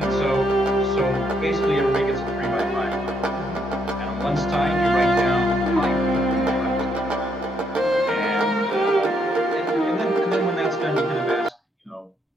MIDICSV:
0, 0, Header, 1, 4, 480
1, 0, Start_track
1, 0, Tempo, 643777
1, 16, Time_signature, 4, 2, 24, 8
1, 8563, End_track
2, 0, Start_track
2, 0, Title_t, "Horsehead fiddle"
2, 0, Program_c, 0, 110
2, 17, Note_on_c, 0, 67, 87
2, 739, Note_on_c, 0, 65, 77
2, 750, Note_off_c, 0, 67, 0
2, 979, Note_on_c, 0, 67, 93
2, 990, Note_off_c, 0, 65, 0
2, 1587, Note_on_c, 0, 65, 79
2, 1598, Note_off_c, 0, 67, 0
2, 2005, Note_off_c, 0, 65, 0
2, 2005, Note_on_c, 0, 66, 79
2, 2117, Note_off_c, 0, 66, 0
2, 2117, Note_on_c, 0, 65, 79
2, 2236, Note_off_c, 0, 65, 0
2, 2236, Note_on_c, 0, 66, 79
2, 2355, Note_off_c, 0, 66, 0
2, 2355, Note_on_c, 0, 65, 79
2, 2762, Note_off_c, 0, 65, 0
2, 3141, Note_on_c, 0, 65, 111
2, 4236, Note_on_c, 0, 60, 88
2, 4247, Note_off_c, 0, 65, 0
2, 5691, Note_off_c, 0, 60, 0
2, 5795, Note_on_c, 0, 72, 91
2, 6026, Note_on_c, 0, 70, 95
2, 6037, Note_off_c, 0, 72, 0
2, 6502, Note_off_c, 0, 70, 0
2, 6510, Note_on_c, 0, 67, 101
2, 6749, Note_on_c, 0, 65, 90
2, 6760, Note_off_c, 0, 67, 0
2, 7225, Note_on_c, 0, 63, 82
2, 7236, Note_off_c, 0, 65, 0
2, 7460, Note_off_c, 0, 63, 0
2, 7472, Note_on_c, 0, 67, 79
2, 7696, Note_on_c, 0, 65, 76
2, 7707, Note_off_c, 0, 67, 0
2, 7755, Note_on_c, 0, 67, 71
2, 7766, Note_off_c, 0, 65, 0
2, 7817, Note_on_c, 0, 65, 70
2, 7828, Note_off_c, 0, 67, 0
2, 7873, Note_on_c, 0, 67, 78
2, 7885, Note_off_c, 0, 65, 0
2, 7940, Note_on_c, 0, 65, 67
2, 7951, Note_off_c, 0, 67, 0
2, 7993, Note_on_c, 0, 67, 68
2, 8004, Note_off_c, 0, 65, 0
2, 8048, Note_on_c, 0, 65, 76
2, 8059, Note_off_c, 0, 67, 0
2, 8111, Note_on_c, 0, 67, 73
2, 8123, Note_off_c, 0, 65, 0
2, 8170, Note_on_c, 0, 65, 74
2, 8182, Note_off_c, 0, 67, 0
2, 8234, Note_on_c, 0, 67, 79
2, 8245, Note_off_c, 0, 65, 0
2, 8316, Note_on_c, 0, 65, 87
2, 8327, Note_off_c, 0, 67, 0
2, 8563, Note_off_c, 0, 65, 0
2, 8563, End_track
3, 0, Start_track
3, 0, Title_t, "Shamisen"
3, 0, Program_c, 1, 106
3, 9, Note_on_c, 1, 48, 91
3, 22, Note_on_c, 1, 55, 97
3, 205, Note_off_c, 1, 48, 0
3, 212, Note_off_c, 1, 55, 0
3, 256, Note_on_c, 1, 48, 52
3, 267, Note_on_c, 1, 55, 58
3, 353, Note_off_c, 1, 48, 0
3, 358, Note_off_c, 1, 55, 0
3, 371, Note_on_c, 1, 48, 56
3, 379, Note_on_c, 1, 55, 65
3, 470, Note_off_c, 1, 48, 0
3, 474, Note_off_c, 1, 55, 0
3, 491, Note_on_c, 1, 48, 92
3, 502, Note_on_c, 1, 55, 101
3, 687, Note_off_c, 1, 48, 0
3, 692, Note_off_c, 1, 55, 0
3, 728, Note_on_c, 1, 48, 67
3, 740, Note_on_c, 1, 55, 69
3, 829, Note_off_c, 1, 48, 0
3, 835, Note_off_c, 1, 55, 0
3, 850, Note_on_c, 1, 48, 58
3, 860, Note_on_c, 1, 55, 61
3, 950, Note_off_c, 1, 48, 0
3, 955, Note_off_c, 1, 55, 0
3, 967, Note_on_c, 1, 48, 85
3, 976, Note_on_c, 1, 55, 93
3, 1165, Note_off_c, 1, 48, 0
3, 1170, Note_off_c, 1, 55, 0
3, 1211, Note_on_c, 1, 48, 59
3, 1220, Note_on_c, 1, 55, 78
3, 1311, Note_off_c, 1, 48, 0
3, 1316, Note_off_c, 1, 55, 0
3, 1328, Note_on_c, 1, 48, 60
3, 1339, Note_on_c, 1, 55, 62
3, 1430, Note_off_c, 1, 48, 0
3, 1435, Note_off_c, 1, 55, 0
3, 1451, Note_on_c, 1, 48, 85
3, 1460, Note_on_c, 1, 55, 89
3, 1647, Note_off_c, 1, 48, 0
3, 1652, Note_off_c, 1, 55, 0
3, 1691, Note_on_c, 1, 48, 60
3, 1701, Note_on_c, 1, 55, 67
3, 1792, Note_off_c, 1, 48, 0
3, 1797, Note_off_c, 1, 55, 0
3, 1815, Note_on_c, 1, 48, 72
3, 1825, Note_on_c, 1, 55, 77
3, 1914, Note_off_c, 1, 48, 0
3, 1919, Note_off_c, 1, 55, 0
3, 1933, Note_on_c, 1, 48, 87
3, 1941, Note_on_c, 1, 55, 94
3, 2129, Note_off_c, 1, 48, 0
3, 2133, Note_off_c, 1, 55, 0
3, 2174, Note_on_c, 1, 48, 76
3, 2185, Note_on_c, 1, 55, 86
3, 2274, Note_off_c, 1, 48, 0
3, 2279, Note_off_c, 1, 55, 0
3, 2295, Note_on_c, 1, 48, 72
3, 2303, Note_on_c, 1, 55, 79
3, 2394, Note_off_c, 1, 48, 0
3, 2398, Note_off_c, 1, 55, 0
3, 2412, Note_on_c, 1, 48, 107
3, 2423, Note_on_c, 1, 55, 115
3, 2609, Note_off_c, 1, 48, 0
3, 2614, Note_off_c, 1, 55, 0
3, 2648, Note_on_c, 1, 48, 66
3, 2657, Note_on_c, 1, 55, 82
3, 2751, Note_off_c, 1, 48, 0
3, 2755, Note_off_c, 1, 55, 0
3, 2770, Note_on_c, 1, 48, 76
3, 2780, Note_on_c, 1, 55, 83
3, 2872, Note_off_c, 1, 48, 0
3, 2877, Note_off_c, 1, 55, 0
3, 2891, Note_on_c, 1, 48, 97
3, 2901, Note_on_c, 1, 55, 115
3, 3088, Note_off_c, 1, 48, 0
3, 3093, Note_off_c, 1, 55, 0
3, 3135, Note_on_c, 1, 48, 70
3, 3146, Note_on_c, 1, 55, 75
3, 3234, Note_off_c, 1, 48, 0
3, 3240, Note_off_c, 1, 55, 0
3, 3255, Note_on_c, 1, 48, 62
3, 3265, Note_on_c, 1, 55, 66
3, 3354, Note_off_c, 1, 48, 0
3, 3359, Note_off_c, 1, 55, 0
3, 3373, Note_on_c, 1, 48, 75
3, 3383, Note_on_c, 1, 55, 91
3, 3569, Note_off_c, 1, 48, 0
3, 3574, Note_off_c, 1, 55, 0
3, 3616, Note_on_c, 1, 48, 64
3, 3624, Note_on_c, 1, 55, 72
3, 3715, Note_off_c, 1, 48, 0
3, 3719, Note_off_c, 1, 55, 0
3, 3734, Note_on_c, 1, 48, 78
3, 3745, Note_on_c, 1, 55, 91
3, 3834, Note_off_c, 1, 48, 0
3, 3840, Note_off_c, 1, 55, 0
3, 3857, Note_on_c, 1, 48, 112
3, 3868, Note_on_c, 1, 55, 127
3, 4052, Note_off_c, 1, 48, 0
3, 4057, Note_off_c, 1, 55, 0
3, 4099, Note_on_c, 1, 48, 55
3, 4111, Note_on_c, 1, 55, 64
3, 4197, Note_off_c, 1, 48, 0
3, 4203, Note_off_c, 1, 55, 0
3, 4222, Note_on_c, 1, 48, 61
3, 4234, Note_on_c, 1, 55, 71
3, 4318, Note_off_c, 1, 48, 0
3, 4324, Note_off_c, 1, 55, 0
3, 4344, Note_on_c, 1, 48, 94
3, 4353, Note_on_c, 1, 55, 100
3, 4535, Note_off_c, 1, 48, 0
3, 4540, Note_off_c, 1, 55, 0
3, 4583, Note_on_c, 1, 48, 64
3, 4595, Note_on_c, 1, 55, 68
3, 4678, Note_off_c, 1, 48, 0
3, 4684, Note_off_c, 1, 55, 0
3, 4705, Note_on_c, 1, 48, 57
3, 4716, Note_on_c, 1, 55, 63
3, 4799, Note_off_c, 1, 48, 0
3, 4805, Note_off_c, 1, 55, 0
3, 4823, Note_on_c, 1, 48, 106
3, 4832, Note_on_c, 1, 55, 113
3, 5014, Note_off_c, 1, 48, 0
3, 5019, Note_off_c, 1, 55, 0
3, 5065, Note_on_c, 1, 48, 80
3, 5075, Note_on_c, 1, 55, 80
3, 5159, Note_off_c, 1, 48, 0
3, 5164, Note_off_c, 1, 55, 0
3, 5182, Note_on_c, 1, 48, 75
3, 5193, Note_on_c, 1, 55, 84
3, 5278, Note_off_c, 1, 48, 0
3, 5283, Note_off_c, 1, 55, 0
3, 5296, Note_on_c, 1, 48, 91
3, 5306, Note_on_c, 1, 55, 101
3, 5490, Note_off_c, 1, 48, 0
3, 5495, Note_off_c, 1, 55, 0
3, 5536, Note_on_c, 1, 48, 65
3, 5547, Note_on_c, 1, 55, 79
3, 5634, Note_off_c, 1, 48, 0
3, 5640, Note_off_c, 1, 55, 0
3, 5659, Note_on_c, 1, 48, 81
3, 5667, Note_on_c, 1, 55, 92
3, 5756, Note_off_c, 1, 48, 0
3, 5760, Note_off_c, 1, 55, 0
3, 5779, Note_on_c, 1, 51, 95
3, 5789, Note_on_c, 1, 58, 102
3, 5971, Note_off_c, 1, 51, 0
3, 5976, Note_off_c, 1, 58, 0
3, 6019, Note_on_c, 1, 51, 59
3, 6031, Note_on_c, 1, 58, 73
3, 6115, Note_off_c, 1, 51, 0
3, 6121, Note_off_c, 1, 58, 0
3, 6136, Note_on_c, 1, 51, 62
3, 6146, Note_on_c, 1, 58, 69
3, 6233, Note_off_c, 1, 51, 0
3, 6239, Note_off_c, 1, 58, 0
3, 6256, Note_on_c, 1, 51, 82
3, 6268, Note_on_c, 1, 58, 109
3, 6449, Note_off_c, 1, 51, 0
3, 6455, Note_off_c, 1, 58, 0
3, 6497, Note_on_c, 1, 51, 61
3, 6507, Note_on_c, 1, 58, 72
3, 6593, Note_off_c, 1, 51, 0
3, 6599, Note_off_c, 1, 58, 0
3, 6616, Note_on_c, 1, 51, 61
3, 6627, Note_on_c, 1, 58, 64
3, 6713, Note_off_c, 1, 51, 0
3, 6718, Note_off_c, 1, 58, 0
3, 6736, Note_on_c, 1, 51, 89
3, 6746, Note_on_c, 1, 58, 92
3, 6928, Note_off_c, 1, 51, 0
3, 6934, Note_off_c, 1, 58, 0
3, 6973, Note_on_c, 1, 51, 72
3, 6983, Note_on_c, 1, 58, 80
3, 7071, Note_off_c, 1, 51, 0
3, 7076, Note_off_c, 1, 58, 0
3, 7093, Note_on_c, 1, 51, 64
3, 7102, Note_on_c, 1, 58, 72
3, 7191, Note_off_c, 1, 51, 0
3, 7196, Note_off_c, 1, 58, 0
3, 7212, Note_on_c, 1, 51, 82
3, 7223, Note_on_c, 1, 58, 91
3, 7406, Note_off_c, 1, 51, 0
3, 7411, Note_off_c, 1, 58, 0
3, 7453, Note_on_c, 1, 51, 64
3, 7464, Note_on_c, 1, 58, 70
3, 7550, Note_off_c, 1, 51, 0
3, 7556, Note_off_c, 1, 58, 0
3, 7574, Note_on_c, 1, 51, 72
3, 7585, Note_on_c, 1, 58, 75
3, 7671, Note_off_c, 1, 51, 0
3, 7676, Note_off_c, 1, 58, 0
3, 7691, Note_on_c, 1, 58, 91
3, 7704, Note_on_c, 1, 65, 103
3, 7885, Note_off_c, 1, 58, 0
3, 7891, Note_off_c, 1, 65, 0
3, 7934, Note_on_c, 1, 58, 61
3, 7941, Note_on_c, 1, 65, 61
3, 8030, Note_off_c, 1, 58, 0
3, 8034, Note_off_c, 1, 65, 0
3, 8053, Note_on_c, 1, 58, 56
3, 8064, Note_on_c, 1, 65, 68
3, 8149, Note_off_c, 1, 58, 0
3, 8155, Note_off_c, 1, 65, 0
3, 8175, Note_on_c, 1, 58, 97
3, 8185, Note_on_c, 1, 65, 102
3, 8366, Note_off_c, 1, 58, 0
3, 8371, Note_off_c, 1, 65, 0
3, 8416, Note_on_c, 1, 58, 66
3, 8426, Note_on_c, 1, 65, 72
3, 8511, Note_off_c, 1, 58, 0
3, 8516, Note_off_c, 1, 65, 0
3, 8535, Note_on_c, 1, 58, 59
3, 8563, Note_off_c, 1, 58, 0
3, 8563, End_track
4, 0, Start_track
4, 0, Title_t, "Cello"
4, 0, Program_c, 2, 42
4, 0, Note_on_c, 2, 36, 62
4, 1939, Note_off_c, 2, 36, 0
4, 1943, Note_on_c, 2, 36, 63
4, 5830, Note_off_c, 2, 36, 0
4, 8563, End_track
0, 0, End_of_file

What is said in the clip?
and so so basically everybody gets a three by five card, mm-hmm. and on one side you write down five people you trust and uh, and and then and then when that's done, you kind of ask, you know,